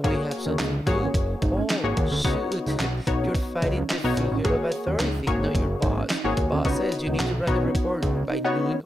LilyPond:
<<
  \new Staff \with { instrumentName = "Analog polysynth" } { \time 4/4 \key gis \minor \tempo 4 = 109 <ais fis' gis' cis''>4~ <ais fis' gis' cis''>16 r16 <ais fis' gis' cis''>4~ <ais fis' gis' cis''>16 r8 <ais fis' gis' cis''>8 r16 | <b dis' fis' cis''>4~ <b dis' fis' cis''>16 r16 <b dis' fis' cis''>4~ <b dis' fis' cis''>16 r8 <b dis' fis' cis''>8 r16 | <ais fis' gis' cis''>4~ <ais fis' gis' cis''>16 r16 <ais fis' gis' cis''>4~ <ais fis' gis' cis''>16 r8 <ais fis' gis' cis''>8 r16 | <b dis' fis' cis''>4~ <b dis' fis' cis''>16 r16 <b dis' fis' cis''>4~ <b dis' fis' cis''>16 r8 <b dis' fis' cis''>8 r16 | }
  \new Staff \with { instrumentName = "Clean electric guitar" } { \time 4/4 \key gis \minor gis16 r8 cis'16 dis'16 r8 cis'16 r8 dis'16 cis'16 dis'16 r8 cis'16 | cis'16 r8 dis'16 fis'16 r8 cis'16 r8 dis'16 cis'16 dis'16 r8 cis'16 | gis16 r8 cis'16 dis'16 r8 cis'16 r8 dis'16 cis'16 dis'16 r8 cis'16 | cis'16 r8 dis'16 fis'16 r8 cis'16 r8 dis'16 cis'16 dis'16 r8 cis'16 | }
  \new Staff \with { instrumentName = "Analog synth bass" } { \clef bass \time 4/4 \key gis \minor gis,,16 r8 dis,16 cis,8 gis,,8 fis,,8 gis,,8 r16 gis,,16 dis,16 d,16 | cis,16 r8 cis,16 b,,8 b,,8 r8 cis,8 r16 b,,16 ais,,16 a,,16 | gis,,16 r8 dis,16 cis,8 gis,,8 fis,,8 gis,,8 r16 gis,,16 dis,16 d,16 | cis,16 r8 cis,16 b,,8 b,,8 r8 cis,8 r4 | }
  \new DrumStaff \with { instrumentName = "Drums" } \drummode { \time 4/4 <hh bd>8 hh8 <hc hh sn>8 <hh bd>8 <hh bd>8 <hh bd>8 <hc hh sn>8 <hh bd>8 | <hh bd>8 hh8 <hc hh sn>8 <hh bd>8 <hh bd>8 <hh bd>8 <hc hh sn>8 hh8 | <hh bd>8 hh8 <hc hh sn>8 <hh bd>8 <hh bd>8 <hh bd>8 <hc hh sn>8 <hh bd>8 | <hh bd>8 hh8 <hc hh sn>8 <hh bd>8 <hh bd>8 <hh bd>8 r4 | }
>>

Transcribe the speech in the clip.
we have something new oh shoot you're fighting the figure of authority not your boss. Boss says you need to run the report by noon